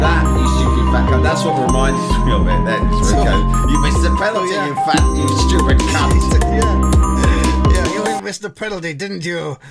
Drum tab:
HH |----------------|----------------|----------------|x--x--x-x--xx-x-|
SD |----------------|----------------|----------------|------r-o-----r-|
BD |----------------|----------------|----------------|o------o---o-o--|

HH |x--x--x-x--x--o-|
SD |------r-o---o-r-|
BD |---o--o---o-----|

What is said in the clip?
that you stupid fat cunt. That's what reminded me of it. Then is So- you missed the penalty, Oh, yeah. you fat, you stupid cunt. yeah. Yeah, you missed the penalty, didn't you?